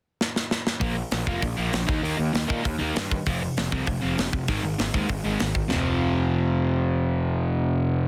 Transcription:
0.21 snare
0.36 snare
0.51 snare
0.67 snare
0.80 A#1 A#2 F3 A#3, kick, open hi-hat
0.96 A#2 F3
1.11 A#1 A#2 F3, snare, open hi-hat
1.26 F1 A#2 F3 A#3, kick
1.42 A#1 A#2 F3, kick, open hi-hat
1.57 A#1 A#2 F3 A#3
1.73 A#1 A#2 F3, snare, open hi-hat
1.87 D#2 D#3 A#3 D#4, kick
2.03 D#2 D#3 A#3 D#4, open hi-hat
2.18 D#2 D#3 A#3
2.33 D#2 D#3 A#3, snare, open hi-hat
2.47 A#2 D#3 A#3 D#4, kick
2.64 D#2 D#3 A#3, kick, open hi-hat
2.79 D#2 D#3 A#3 D#4
2.96 G2 D#3 A#3, snare, open hi-hat
3.11 D#3 A#3, kick
3.26 F1 F2 C3 F3, kick, open hi-hat
3.43 F2 C3
3.57 F1 F2 C3, snare, open hi-hat
3.72 C2 F2 C3 F3, kick
3.87 F1 F2 C3, kick, open hi-hat
4.02 F1 F2 C3 F3
4.17 F1 F2 C3, snare, open hi-hat
4.33 F1 F2 C3, kick
4.48 G#1 G#2 D#3 G#3, kick, open hi-hat
4.63 G#1 G#2 D#3
4.79 G#1 G#2 D#3, snare, open hi-hat
4.94 D#2 G#2 D#3 G#3, kick
5.09 G#1 G#2 D#3, kick, open hi-hat
5.24 G#1 G#2 D#3 G#3
5.40 G#1 G#2 D#3, snare, open hi-hat
5.55 G#2 D#3, kick
5.68 F1 F2 C3, snare, floor tom
5.73 F3

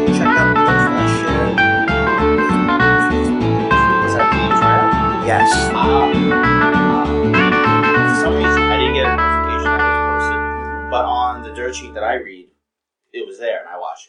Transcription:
0.06 F#2 D3 A3 B3 D4 F#4 A4
0.24 D3 B3 D4 F#4 A4 B4, muted fretless electric bass stroke
0.36 B1 D3 A3 D4 F#4
0.40 A4
0.54 D3 A3 D4 F#4 A4
0.66 B1 D3 A3 B3 D4 F#4 A4
0.85 D3 B3 D4 E4 F#4 A4
0.97 A1 A2 E3 G3 C#4 G4 A4
1.15 A2 E3 G3 C#4 G4 A4
1.26 C#2 A2 E3 F#3 G3 C#4 G4 A4
1.45 A2 F#3 G3 C#4 G4 A4, muted fretless electric bass stroke
1.57 G1 A2 E3 G3 C#4 G4 A4 G5
1.76 A2 E3 G3 C#4 G4 A4, muted fretless electric bass stroke
1.88 C#2 A2 E3 F#3 G3 C#4 G4 A4 F5
2.07 A2 F#3 G3 C#4 G4 A4 C5
2.18 D2 D3 A3 D4 F#4 A4
2.37 D3 A3 D4 F#4 A4 C5, muted fretless electric bass stroke
2.49 F#2 D3 A3 B3 D4 F#4 A4
2.67 D3 B3 D4 F4 F#4 A4, muted fretless electric bass stroke
2.79 B1 D3 A3 D4 F#4 A4
2.98 D3 A3 D4 F#4 A4
3.10 D2 D3 A3 B3 D4 F#4 A4
3.28 D3 B3 D4 F#4 A4, muted fretless electric bass stroke
3.40 A1 A2 E3 G3 C#4 G4 A4
3.58 A2 E3 G3 C#4 G4 A4
3.71 C#2 A2 E3 F#3 G3 C#4 G4 A4 C5
3.89 A2 F#3 G3 C#4 G4 A4, muted fretless electric bass stroke
4.01 G1 A2 E3 G3 C#4 G4 A4
4.19 A2 E3 G3 C#4 G4 A4, muted fretless electric bass stroke
4.31 C#2 A2 E3 F#3 G3 C#4 G4 A4 C5
4.49 A2 F#3 G3 C#4 G4 A4
4.60 A1 A2 E3 G3 C#4 G4 A4
4.79 A2 E3 G3 C#4 G4 A4
4.91 C#2 A2 E3 F#3 G3 C#4 G4 A4
5.09 A2 F#3 G3 C#4 G4 A4, muted fretless electric bass stroke
5.21 G1 A2 E3 G3 C#4 G4 A4
5.40 A2 E3 G3 C#4 G4 A4 A5, muted fretless electric bass stroke
5.51 C#2 A2 E3 F#3 G3 C#4 G4 A4 F#5
5.70 A2 F#3 G3 C#4 G4 A4 E5
5.82 D2 D3 A3 D4 F#4 A4 D5
6.00 D3 A3 D4 F#4 A4 B4, muted fretless electric bass stroke
6.12 F#2 D3 A3 B3 D4 F#4 A4
6.31 D3 B3 D4 F#4 A4, muted fretless electric bass stroke
6.43 B1 D3 A3 D4 E4 F#4 A4
6.61 D3 A3 D4 F#4 A4, muted fretless electric bass stroke
6.72 F#2 D3 A3 B3 D4 F#4 A4
6.92 D3 B3 D4 F#4 A4, muted fretless electric bass stroke
7.04 D2 D3 A3 D4 F#4 A4
7.23 A2 D3 A3 D4 F#4 A4
7.34 F#2 D3 A3 B3 D4 F#4 A4 D5
7.52 D3 A3 F#4 A4 D5, muted fretless electric bass stroke
7.56 D4
7.64 A2 D3 A3 D4 F#4 A4 C5
7.83 D3 A3 D4 F#4 A4 C5, muted fretless electric bass stroke
7.94 B2 D3 A3 B3 D4 F#4 A4
8.14 D3 A3 D4 F#4 A4, muted fretless electric bass stroke
8.21 D3
8.26 D2 A3 D4 F#4
8.32 D4
8.36 F#4
8.41 F#4 A4
8.57 A4
8.88 B4
9.04 F#4
9.18 E4
9.66 D4
9.79 D4

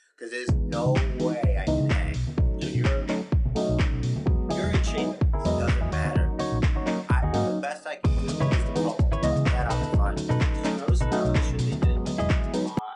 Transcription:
0.47 C#2 E3 G#3 B3 D#4, kick
0.72 open hi-hat, tambourine, high conga
0.85 C#3, tambourine
0.96 kick, clap
1.08 tambourine, high conga
1.19 E3 G#3 B3 D#4, open hi-hat, tambourine
1.43 kick
1.56 muted fingered electric bass stroke, tambourine, high conga
1.67 C#2 E3 G#3 B3 D#4, open hi-hat
1.80 C#3
1.90 kick, clap, tambourine, high conga
2.04 C#2
2.14 B1, open hi-hat
2.27 tambourine, high conga
2.37 B1 F#3 A3 C#4 D#4, kick
2.61 open hi-hat, tambourine, high conga
2.74 B2, tambourine
2.85 kick, clap
2.98 tambourine, high conga
3.08 F#3 A3 C#4 D#4, clap, open hi-hat, tambourine
3.21 tambourine
3.32 kick
3.45 B1, tambourine, high conga
3.55 F#3 A3 C#4 D#4, open hi-hat, tambourine
3.69 B1
3.79 kick, clap, tambourine, high conga
3.92 B1, tambourine
4.03 B2, open hi-hat
4.16 tambourine, high conga
4.26 E2 F#3 G#3 B3 D#5, kick
4.50 E4 G#4 D#5, open hi-hat, tambourine, high conga
4.63 E1, tambourine
4.74 kick, clap
4.86 E4 G#4 D#5, tambourine, high conga
4.97 F#3 G#3 B3 D#4, open hi-hat, tambourine
5.10 tambourine
5.21 kick
5.33 E4 G#4 A#4, muted fingered electric bass stroke, tambourine, high conga
5.45 E2 F#3 G#3 B3 D#5, open hi-hat
5.58 E1
5.68 kick, clap, tambourine, high conga
5.81 E2 E4 G#4 D#5
5.91 D#2 D#4 F#4 C#5, open hi-hat
6.05 tambourine, high conga
6.15 D#2 F#3 A#3 C#4 D#4, kick
6.39 D#4 F#4 C#5, open hi-hat, tambourine, high conga
6.52 A#1, tambourine
6.63 kick, clap
6.76 D#4 F#4 C#5, tambourine, high conga
6.86 F#3 A#3 C#4 D#4, clap, open hi-hat, tambourine
7.09 kick, tambourine
7.22 D#2 D#4 F#4 G#4, tambourine, high conga
7.33 G#2 F#3 A#3 C#4 D#4, open hi-hat, tambourine
7.47 tambourine
8.04 C#2 E3 G#3 B3 D#5, muted clean electric guitar stroke, kick, crash, tambourine, shaker
8.17 muted clean electric guitar stroke, tambourine, low conga
8.28 muted clean electric guitar stroke, open hi-hat, tambourine, high conga, shaker
8.40 C#3 E4 B4 C#5, tambourine, low conga, shaker
8.52 kick, clap, shaker
8.65 tambourine, high conga, shaker
8.75 E3 G#3 B3 D#4, open hi-hat, tambourine, shaker
8.88 tambourine, shaker
8.99 kick, shaker
9.12 E4 B4 C#5, muted fingered electric bass stroke, tambourine, high conga, low conga, shaker
9.23 C#2 E3 G#3 B3 D#5, open hi-hat, tambourine, shaker
9.35 C#3, tambourine, shaker
9.46 E4 B4 C#5, kick, clap, tambourine, high conga, shaker
9.59 C#2, tambourine, shaker
9.69 B1 D#4 A4 B4, open hi-hat, tambourine, shaker
9.81 tambourine, high conga, shaker
9.92 B1 F#3 A3 C#4 D#4, kick, tambourine, shaker
10.06 muted clean electric guitar stroke, tambourine, low conga
10.16 muted clean electric guitar stroke, open hi-hat, tambourine, high conga, shaker
10.29 B2 D#4 A4 B4, tambourine, low conga, shaker
10.41 kick, clap, shaker
10.53 tambourine, high conga, shaker
10.64 F#3 A3 C#4 D#4, clap, open hi-hat, tambourine, shaker
10.78 tambourine, shaker
10.88 kick, tambourine, shaker
11.01 B1 D#4 A4 B4, tambourine, high conga, low conga, shaker
11.11 F#3 A3 C#4 D#4, open hi-hat, tambourine, shaker
11.24 B1, tambourine, shaker
11.35 D#4 A4 B4, kick, clap, tambourine, high conga, shaker
11.48 B1, tambourine, shaker
11.58 B2, muted clean electric guitar stroke, open hi-hat, tambourine, shaker
11.72 tambourine, high conga, shaker
11.82 E2 F#3 G#3 B3 D#5, muted clean electric guitar stroke, kick, tambourine, shaker
11.95 muted clean electric guitar stroke, tambourine, low conga
12.06 muted clean electric guitar stroke, open hi-hat, tambourine, high conga, shaker
12.18 E1 E4 G#4 D#5, tambourine, low conga, shaker
12.30 kick, clap, shaker
12.43 tambourine, high conga, shaker
12.53 F#3 G#3 B3 D#4, open hi-hat, tambourine, shaker
12.66 tambourine, shaker

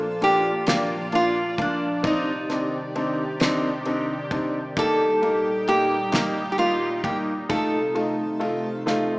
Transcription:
Already playing: A#2 F3 F4 A4 D5
0.21 A#3 D4 F4 G4, ride
0.67 A#3 D4 F4, snare, ride
1.12 A#3 D4 F4, ride
1.58 A#3 D4 F4, kick, ride
2.03 C3 D#3 C4 D4 D#4 G4, kick, ride
2.49 C4 D4 D#4, snare, ride
2.95 C4 D4 D#4, ride
3.40 C4 D4 D#4, snare, ride
3.85 C4 D4 D#4, ride
4.31 C4 D4 D#4, kick, ride
4.76 A#2 G3 A#3 D#4 G4 A4, kick, ride
5.22 A#3 D#4 G4, ride
5.67 A#3 D#4 G4, ride
6.12 A#3 D#4 G4, snare, ride
6.52 G4
6.58 A#3 D#4 F4 G4, ride
7.04 A#3 D#4 G4, kick, ride
7.49 C3 A3 D#4 F4 A4, kick, ride
7.95 A3 D#4 F4, ride
8.40 A3 D#4 F4, ride
8.86 A3 D#4 F4, snare

